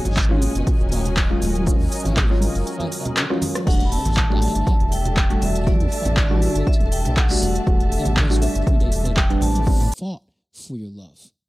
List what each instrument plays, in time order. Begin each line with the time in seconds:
Already playing: analog synth pad F#3 C#4 G#4 D#5, string section F#3 C#4 G#5, string machine F#4 F#6
0.05 analog synth bass G#1, closed hi-hat, high conga, shaker
0.16 kick, clap, closed hi-hat, low conga, shaker
0.30 synth stab F#3 G#3 C#4 F4
0.42 open hi-hat, shaker
0.55 analog synth bass F#1, closed hi-hat, shaker
0.67 analog synth pad A#4, kick, closed hi-hat, shaker
0.80 analog synth bass D#1, high conga
0.92 open hi-hat, shaker
1.05 closed hi-hat, low conga, shaker
1.17 kick, clap, closed hi-hat, shaker
1.30 synth stab F#3 G#3 C#4 F4
1.42 analog synth bass D#1, open hi-hat, high conga, shaker
1.55 closed hi-hat, shaker
1.67 synth stab F#3 G#3 C#4 F4, kick, closed hi-hat, shaker
1.80 analog synth bass D#2
1.92 open hi-hat, shaker
2.05 analog synth bass G#1, closed hi-hat, high conga, shaker
2.17 kick, clap, closed hi-hat, low conga, shaker
2.30 synth stab F#3 G#3 C#4 F4
2.42 open hi-hat, shaker
2.55 analog synth bass F#1, closed hi-hat, shaker
2.67 closed hi-hat, shaker
2.80 closed hi-hat, high conga
2.92 open hi-hat, shaker
3.05 closed hi-hat, low conga, shaker
3.17 cross-stick, clap, closed hi-hat, shaker
3.30 synth stab F#3 G#3 C#4 F4, cross-stick
3.42 open hi-hat, high conga, shaker
3.55 cross-stick, closed hi-hat, shaker
3.67 analog synth bass E1, synth stab G3 A3 D4 F#4, analog synth pad A3 D4 A4 E5, string section D4, vibraphone F#5, kick, crash, shaker
3.73 string section G3
3.80 string section A5, closed hi-hat
3.85 vibraphone B5
3.92 vibraphone A5, open hi-hat, shaker
4.05 analog synth bass A1, closed hi-hat, high conga, shaker
4.17 kick, clap, low conga, shaker
4.21 string section E5
4.30 synth stab F#3 G3 A3 D4
4.42 vibraphone A5, open hi-hat, shaker
4.55 analog synth bass G1, closed hi-hat, shaker
4.67 kick, shaker
4.80 analog synth bass E1, closed hi-hat, high conga
4.92 vibraphone G5, open hi-hat, shaker
5.05 closed hi-hat, low conga, shaker
5.17 kick, clap, shaker
5.30 synth stab G3 A3 D4 F#4, closed hi-hat
5.42 analog synth bass E1, vibraphone E5, open hi-hat, high conga, shaker
5.55 closed hi-hat, shaker
5.67 synth stab G3 A3 D4 F#4, vibraphone D5, kick, shaker
5.80 analog synth bass E2, closed hi-hat
5.92 open hi-hat, shaker
6.05 analog synth bass A1, closed hi-hat, high conga, shaker
6.16 vibraphone D5, kick, clap, low conga, shaker
6.30 synth stab G3 A3 D4 F#4
6.42 open hi-hat, shaker
6.55 analog synth bass G1, closed hi-hat, shaker
6.67 vibraphone E5, kick, shaker
6.75 string section E5
6.80 analog synth bass E1, closed hi-hat, high conga
6.92 vibraphone G5, open hi-hat, shaker
7.05 analog synth bass B1, closed hi-hat, low conga, shaker
7.17 vibraphone F#5, kick, clap, shaker
7.30 synth stab G3 A3 D4 F#4, closed hi-hat
7.42 analog synth bass E1, vibraphone F#5, open hi-hat, high conga, shaker
7.55 closed hi-hat, shaker
7.67 analog synth bass E1, synth stab G3 A3 D4 F#4, kick, shaker
7.80 closed hi-hat
7.92 open hi-hat, shaker
8.05 analog synth bass A1, closed hi-hat, high conga, shaker
8.17 kick, clap, low conga, shaker
8.30 synth stab G3 A3 D4 F#4
8.42 vibraphone E5, open hi-hat, shaker
8.55 analog synth bass G1, closed hi-hat, shaker
8.67 kick, shaker
8.80 analog synth bass E1, closed hi-hat, high conga
8.92 open hi-hat, shaker
9.05 closed hi-hat, low conga, shaker
9.17 vibraphone G5, kick, clap, shaker
9.30 synth stab G3 B3 C4 D4, closed hi-hat
9.41 analog synth bass A1, analog synth pad B4 D5, vibraphone A5, open hi-hat, high conga, shaker
9.55 string section D5 B5, closed hi-hat, shaker
9.67 synth stab G3 B3 C4 D4, kick, shaker
9.80 analog synth bass A2, closed hi-hat